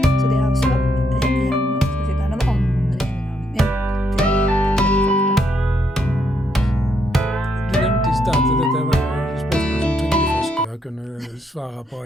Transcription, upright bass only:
X:1
M:3/4
L:1/8
Q:1/4=101
K:G
V:1 name="Upright bass" clef=bass
C,,6 | D,,2 B,,,2 A,,,2 | G,,,6 | E,,,2 C,,2 B,,,2 |
A,,,6 | D,,6 |]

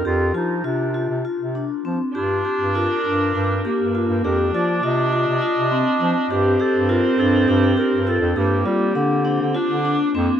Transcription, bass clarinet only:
X:1
M:7/8
L:1/16
Q:1/4=101
K:Gm
V:1 name="Bass clarinet" clef=bass
F,,2 F,2 C,3 C, z C,2 z F, z | G,,2 z G,,2 z G,,2 G,,2 z G,,2 G,, | F,,2 F,2 C,3 C, z C,2 z F, z | G,,2 z G,,2 z G,,2 G,,2 z G,,2 F,, |
G,,2 G,2 D,3 D, z D,2 z F,, z |]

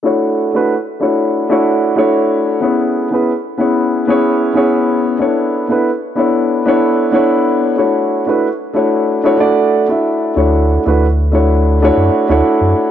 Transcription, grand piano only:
X:1
M:4/4
L:1/16
Q:"Swing 16ths" 1/4=93
K:Dlyd
V:1 name="Grand piano"
[A,DEFc]3 [A,DEFB] z2 [A,DEFc]3 [A,DEFc]3 [A,DEFc]4 | [B,CEGc]3 [B,CEGB] z2 [B,CEGc]3 [B,CEGc]3 [B,CEGc]4 | [B,DEAc]3 [B,DEAB] z2 [B,DEAc]3 [B,DEAc]3 [B,DEAc]4 | [A,DEFc]3 [A,DEFB] z2 [A,DEFc]3 [A,DEFc] [A,DEFd]3 [A,DEFe]3 |
[A,DEFc]3 [A,DEFB] z2 [A,DEFc]3 [A,DEFc]3 [A,DEFc]4 |]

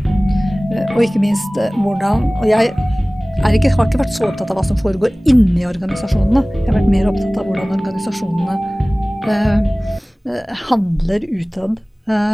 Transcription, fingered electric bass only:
X:1
M:4/4
L:1/16
Q:"Swing 16ths" 1/4=72
K:Edor
V:1 name="Fingered electric bass" clef=bass
E,,,2 z12 =F,,,2 | F,,,2 z8 z3 G,,, z ^D,,, | E,,,2 z12 =F,,,2 |]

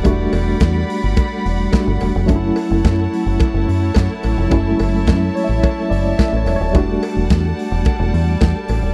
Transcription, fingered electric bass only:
X:1
M:4/4
L:1/16
Q:1/4=108
K:Edor
V:1 name="Fingered electric bass" clef=bass
E,,,2 E,,,2 E,,2 z G,,, z2 E,,,2 z G,,, E,,, =F,,, | F,,,2 z F,,, F,,2 z F,,, z F,,, F,,2 F,, z A,,, =F,,, | F,,,2 F,,,2 F,,2 z A,,, z2 F,,,2 z A,,, E,,, ^D,,, | E,,,2 z E,,, E,,2 z E,,, z E,,, E,,2 E,, z A,,, ^D,,, |]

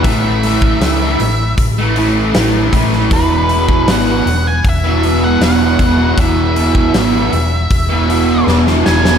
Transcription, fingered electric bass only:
X:1
M:4/4
L:1/8
Q:1/4=78
K:E
V:1 name="Fingered electric bass" clef=bass
A,,,2 C,, A,,, A,,,2 A,,, A,,, | E,,,2 G,,, E,,, E,,,2 E,,, E,,, | E,,,2 G,,, E,,, E,,,2 E,,, E,,, |]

